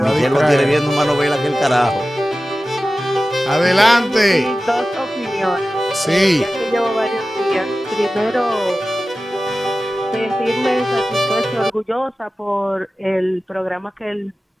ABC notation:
X:1
M:4/4
L:1/16
Q:"Swing" 1/4=184
K:G
V:1 name="Fiddle"
A2 F3/2 A/2 G2 B2 d2 d2 B2 d2 | c2 c2 A2 G2 A2 G2 E4 | A3/2 G/2 F2 G2 B2 c2 c2 A2 c2 | B2 B2 A2 G2 A2 G2 E4 |
A2 F2 G2 B2 d2 d2 B2 d2 | c2 c2 A2 G2 A2 G2 E4 | A2 F4 G2 B2 d2 d3 B | B12 z4 |
A2 F2 G2 B2 d2 d2 B2 d2 |]
V:2 name="Bouzouki"
[B,,D,A,G]2 [D,A,G]2 [B,,D,A,G]2 [D,A,G]2 [B,,D,A,G]2 [D,A,G]2 [B,,D,A,G]2 [D,A,G]2 | [C,E,DG]2 [E,DG]2 [C,E,DG]2 [E,DG]2 [C,E,DG]2 [E,DG]2 [C,E,DG]2 [E,DG]2 | [C,E,A,G]2 [E,A,G]2 [C,E,A,G]2 [E,A,G]2 [C,E,A,G]2 [E,A,G]2 [C,E,A,G]2 [E,A,G]2 | [A,,D,A,G]2 [D,A,G]2 [A,,D,A,G]2 [D,A,G]2 [A,,E,DF]2 [E,DF]2 [A,,E,DF]2 [E,DF]2 |
[A,,D,A,G]2 [D,A,G]2 [A,,D,A,G]2 [D,A,G]2 [A,,D,A,G]2 [D,A,G]2 [A,,D,A,G]2 [D,A,G]2 | [G,,E,CG]2 [E,CG]2 [G,,E,CG]2 [E,CG]2 [G,,E,CG]2 [E,CG]2 [G,,E,CG]2 [E,CG]2 | [A,,E,DF]2 [E,DF]2 [A,,E,DF]2 [E,DF]2 [A,,E,DF]2 [E,DF]2 [A,,E,DF]2 [E,DF]2 | [G,,D,B,G]2 [D,B,G]2 [G,,D,B,G]2 [D,B,G]2 [G,,D,B,G]2 [D,B,G]2 [G,,D,B,G]2 [D,B,G]2 |
[B,,D,A,G]2 [D,A,G]2 [B,,D,A,G]2 [D,A,G]2 [B,,D,A,G]2 [D,A,G]2 [B,,D,A,G]2 [D,A,G]2 |]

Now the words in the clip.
va a Michelle lo tiene viendo más novela que el carajo. Adelante. Dos opiniones. Sí. Eh, ya que llevo varios días. Primero, sentirme satisfecha y orgullosa por el programa que el